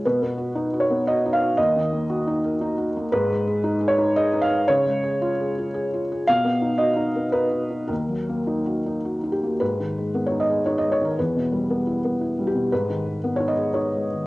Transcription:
\new Staff \with { instrumentName = "Felt piano" } { \time 3/4 \key dis \minor \tempo 4 = 115 << { b'4. cis''8 dis''8 eis''8 | dis''2~ dis''8 r8 | b'4. cis''8 dis''8 eis''8 | cis''2~ cis''8 r8 |
eis''4 dis''4 b'4 | ais'2~ ais'8 g'8 | \key gis \minor b'4~ b'16 cis''16 dis''8 cis''16 dis''16 cis''16 ais'16 | b'2 r8 g'8 |
b'4~ b'16 cis''16 dis''8 cis''4 | } \\ { \tuplet 3/2 { b,8 b8 fis'8 dis'8 fis'8 b8 fis'8 dis'8 fis'8 } | \tuplet 3/2 { dis,8 dis8 ais8 fis'8 dis'8 ais'8 dis'8 fis'8 ais8 } | \tuplet 3/2 { gis,8 gis8 gis'8 dis'8 gis'8 dis'8 gis'8 dis'8 gis'8 } | \tuplet 3/2 { cis8 gis8 gis'8 eis'8 gis'8 eis'8 gis'8 eis'8 gis'8 } |
\tuplet 3/2 { b,8 b8 dis'8 fis'8 dis'8 b8 dis'8 fis'8 dis'8 } | \tuplet 3/2 { dis,8 fis8 ais8 dis'8 fis'8 dis'8 fis'8 dis'8 ais8 } | \tuplet 3/2 { gis,8 dis8 gis8 b8 dis'8 gis'8 dis'8 gis8 dis8 } | \tuplet 3/2 { e,8 b,8 g8 b8 e'8 b8 e'8 g8 b,8 } |
\tuplet 3/2 { gis,8 dis8 gis8 b8 dis'8 gis'8 dis'8 gis8 dis8 } | } >> }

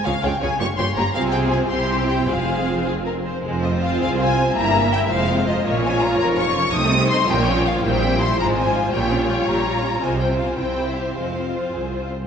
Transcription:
<<
  \new Staff \with { instrumentName = "Violin section" } { \time 6/8 \key f \minor \tempo 4. = 109 f''8 g''8 aes''8 des'''8 c'''8 bes''8 | f''8 g''8 aes''8 c'''4 g''8 | f''4. r4. | r8 ees''8 f''8 f''8 aes''4 |
bes''4 g''8 f''4 ees''8 | r8 aes''8 bes''8 bes''8 des'''4 | ees'''4 c'''8 g''4 f''8 | g''4 c'''8 bes''8 aes''4 |
g''4 g''8 bes''4. | aes''8 g''8 f''16 aes''16 g''4 e''8 | f''4. r4. | }
  \new Staff \with { instrumentName = "Violin section" } { \time 6/8 \key f \minor << { des''8 des''8 des''8 des''8 des''8 des''8 | c''4. c''4. | c''4. aes'8 bes'8 c''8 | c''2. |
e''4. c''4. | des''2. | c''4. des''4. | c''2. |
des''2. | c''2.~ | c''2~ c''8 r8 | } \\ { aes'8 aes'8 aes'8 g'8 g'8 g'8 | aes'4. g'4. | aes'4. r4. | aes8 c'8 f'8 aes'8 f'8 c'8 |
g8 bes8 e'8 aes8 c'8 f'8 | bes8 des'8 f'8 bes'8 f'8 des'8 | a8 c'8 ees'8 bes8 des'8 f'8 | bes8 c'8 e'8 aes8 c'8 f'8 |
bes8 des'8 f'8 g'8 f'8 des'8 | aes8 c'8 f'8 c'8 e'8 g'8 | aes8 c'8 f'8 aes'8 f'8 c'8 | } >> }
  \new Staff \with { instrumentName = "Viola section" } { \time 6/8 \key f \minor << { f'8 f'8 f'8 f'8 f'8 f'8 | f'4. e'4. | f'2~ f'8 r8 | f'2. |
e'4. f'4.~ | f'2. | ees'4. f'4. | e'4. f'4.~ |
f'2.~ | f'4. e'4. | f'2~ f'8 r8 | } \\ { aes8 aes8 aes8 bes8 bes8 bes8 | c'4. c'4. | c'2~ c'8 r8 | c'2. |
bes4. aes4. | f2. | a4. f4. | g4. f4. |
g2. | c'2.~ | c'2~ c'8 r8 | } >> }
  \new Staff \with { instrumentName = "Cello section" } { \clef bass \time 6/8 \key f \minor des8 des8 des8 g,8 g,8 g,8 | c4. c4. | f,2~ f,8 r8 | f,4. c,4. |
g,4. f,4. | bes,4. f,4. | c4. bes,4. | bes,4. aes,4. |
bes,4. bes,4. | c4. c4. | f,4. c,4. | }
  \new Staff \with { instrumentName = "Double bass section" } { \clef bass \time 6/8 \key f \minor des,8 des,8 des,8 g,,8 g,,8 g,,8 | c,4. c,4. | f,,2~ f,,8 r8 | f,,4. c,4. |
g,,4. f,,4. | bes,,4. f,,4. | c,4. bes,,4. | bes,,4. aes,,4. |
bes,,4. bes,,4. | c,4. c,4. | f,,4. c,4. | }
>>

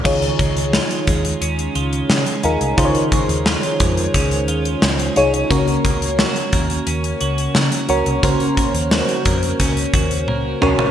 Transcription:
<<
  \new Staff \with { instrumentName = "FM electric piano" } { \time 4/4 \key des \major \tempo 4 = 88 <des ees' f' aes' des''>4. r2 <ees' f' aes' bes'>8 | <des ees' f' aes' c'' des''>4. r2 <ees' f' aes' des''>8 | <des des' ges' bes' des''>4. r2 <des' ges' bes' des''>8 | <des des' ges' bes' c''>4. r2 <des' ges' bes' des''>8 | }
  \new Staff \with { instrumentName = "Clean electric guitar" } { \time 4/4 \key des \major ees8 aes8 f'8 aes8 des'8 f'8 aes8 des'8 | ees8 aes8 f'8 aes8 des'8 f'8 aes8 des'8 | bes8 bes8 ges'8 bes8 des'8 ges'8 bes8 des'8 | bes8 bes8 ges'8 bes8 des'8 ges'8 bes8 des'8 | }
  \new Staff \with { instrumentName = "Fingered electric bass" } { \clef bass \time 4/4 \key des \major des,8 des,8. r16 ees,8 ees,8 des,8 des16 r16 ees,16 c,16 | des,16 r8 ees,8 r16 f,8 des,8 ees,8 des,8 c,8 | des,8 des,8. r16 ees,8 ees,8 des,8 des16 r16 des,16 c,16 | des,16 r8 ees,8 r16 f,8 des,8 ees,8 des,8 c,8 | }
  \new DrumStaff \with { instrumentName = "Drums" } \drummode { \time 4/4 <cymc bd>16 hh16 <hh bd>16 hh16 sn16 hh16 <hh bd>16 hh16 hh16 hh16 hh16 hh16 sn16 hh16 hh16 hh16 | <hh bd>16 hh16 <hh bd>16 hh16 sn16 hh16 <hh bd>16 hh16 <hh bd>16 hh16 hh16 hh16 sn16 hh16 hh16 hh16 | <hh bd>16 hh16 <hh bd>16 hh16 sn16 hh16 <hh bd>16 hh16 hh16 hh16 hh16 hh16 sn16 hh16 hh16 hh16 | <hh bd>16 hh16 <hh bd>16 hh16 sn16 hh16 <hh bd>16 hh16 <hh bd>16 hh16 <hh bd>16 hh16 tommh8 toml16 tomfh16 | }
>>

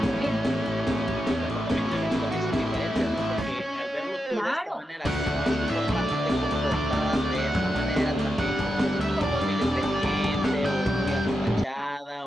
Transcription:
<<
  \new Staff \with { instrumentName = "Lead electric guitar" } { \time 4/4 \key d \major \tempo 4 = 144 cis'2.~ cis'8 r8 | cis'8. e'8. fis'8 e'4 e'4 | cis'8 cis'2 r4. | fis''4. e''8 d''2 |
d''4. fis''4. r4 | fis''4. e''8 d''2 | d''4 fis''8 g''4. r4 | }
  \new Staff \with { instrumentName = "Distorted electric guitar" } { \clef bass \time 4/4 \key d \major <a, e a>4 <a, e a>4 <a, e a>8 <e a>8 <a, e a>8 <e a>8 | <a, e a>4 <a, e a>4 <a, e a>8 <e a>8 <a, e a>8 <e a>8 | r1 | <d a d'>8 <d a d'>8 <d a d'>8 <d a d'>8 <d a d'>8 <d a d'>8 <d a d'>8 <d a d'>8 |
<d a d'>8 <d a d'>8 <d a d'>8 <d a d'>8 <d a d'>8 <d a d'>8 <d a d'>8 <d a d'>8 | <g, d g>8 <g, d g>8 <g, d g>8 <g, d g>8 <g, d g>8 <g, d g>8 <g, d g>8 <g, d g>8 | <g, d g>8 <g, d g>8 <g, d g>8 <g, d g>8 <g, d g>8 <g, d g>8 <g, d g>8 <g, d g>8 | }
  \new Staff \with { instrumentName = "Picked electric bass" } { \clef bass \time 4/4 \key d \major a,,8 a,,8 a,,8 a,,8 a,,4 e,8 a,,8 | a,,8 a,,8 a,,8 a,,8 a,,4 e,8 a,,8 | r1 | d,8 d,8 d,8 a,8 b,,8 d8 b,,8 d,8 |
d,8 d,8 d,8 d,8 fis,8 b,,8 d,8 d,8 | g,,8 g,,8 g,,8 d,8 e,,8 g,8 e,,8 g,,8 | g,,8 g,,8 g,,8 g,,8 b,,8 e,,8 g,,8 gis,,8 | }
  \new DrumStaff \with { instrumentName = "Drums" } \drummode { \time 4/4 <bd cymr sn>8 cymr8 <cymr sn>8 cymr8 <bd cymr sn>8 <bd cymr>8 <cymr sn>8 cymr8 | <bd cymr sn>8 cymr8 <cymr sn>8 cymr8 <bd cymr sn>8 <bd cymr>8 <cymr sn>8 cymr8 | <cymc bd>4 r4 r4 r4 | <cymc bd>8 <bd cymr>8 <cymr sn>8 cymr8 <bd cymr>8 cymr8 <cymr sn>8 cymr8 |
<bd cymr>8 <bd cymr>8 <cymr sn>8 cymr8 <bd cymr>8 cymr8 <cymr sn>8 cymr8 | <bd cymr>8 <bd cymr>8 <cymr sn>8 cymr8 <bd cymr>8 cymr8 <cymr sn>8 cymr8 | <bd cymr>8 <bd cymr>16 bd16 <cymr sn>8 cymr8 <bd cymr>8 cymr8 sn8 toml16 tomfh16 | }
>>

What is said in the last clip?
momento. Y, tus comportamientos yo creo que también son diferentes, ¿no? Porque al verlo tú de esta manera, como es un papá, tú te comportabas de esa manera también como, muy dependiente o muy apapachada